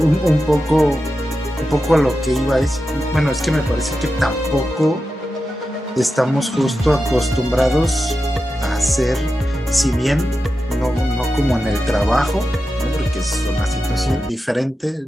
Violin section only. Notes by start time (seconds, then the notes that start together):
0.02 C5
0.55 A#4
1.58 C5
2.10 C5
2.55 C5
2.61 A#4
3.67 C5
4.19 C5
6.81 F5
7.58 F#5
7.84 F5
8.63 C#5
10.97 F#5
11.75 D#5
12.26 C#5
13.05 D#5
13.58 F#5